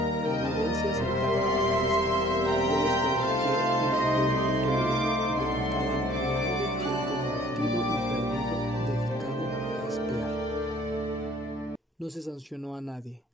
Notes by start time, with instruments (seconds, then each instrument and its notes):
Already playing: cello section D#2, double bass section D#2, trombone section D#3 G3, viola section A#3 A#4, french horn section A#3 D#4, violin section A#4 A#5, trumpet A#4, flute section D#5
0.24 flute section A#4, violin section D#5 G5
0.43 flute section C5, violin section A5
0.60 flute section D5, violin section A#5
0.97 double bass section E1, cello section E2, trombone section C3, viola section C4, french horn section G4, violin section C5 C6, trumpet C5, flute section E5
1.36 violin section D5
1.73 violin section E5
2.46 flute section E5, violin section G5 A#5
3.20 double bass section C2, cello section C3, french horn section A3 D#4, trombone section A3, viola section F4 A4, flute section C5, violin section F5 A5
3.93 viola section D#4 G4, flute section D#5, violin section D#5 C6
4.29 viola section D#4, violin section D5
4.65 viola section F4 A4, violin section C5 D6, flute section F5
5.02 viola section D#4, violin section A#4
5.37 double bass section C2, cello section C3, trombone section C3 F#3, viola section D4 A4, violin section A4 C6, trumpet D5, flute section F#5
5.75 violin section C5
6.11 viola section C4 A4, french horn section D4, flute section F#5, violin section D6
6.47 viola section F#4
6.83 viola section C4, violin section D5 F#6, flute section A5
7.21 violin section D#5
7.57 double bass section A#1, cello section A#2, trombone section A#2 G3, french horn section A#3, viola section D4 G4, violin section D5 D6, flute section G5
7.96 violin section C5
8.32 viola section D4, flute section D5, violin section D5 A#5
8.71 flute section C5, violin section A5
9.08 double bass section C2, cello section C3, trombone section C3 A3, french horn section D#4, viola section G4, flute section C5, trumpet C5, violin section C5 G5
9.48 viola section A#4, violin section D#5
9.86 double bass section D2, trombone section A2, cello section D3, french horn section A3 D4, viola section D4 A4, flute section A#4, trumpet D5, violin section D5 G5
10.67 flute section A4, violin section F#5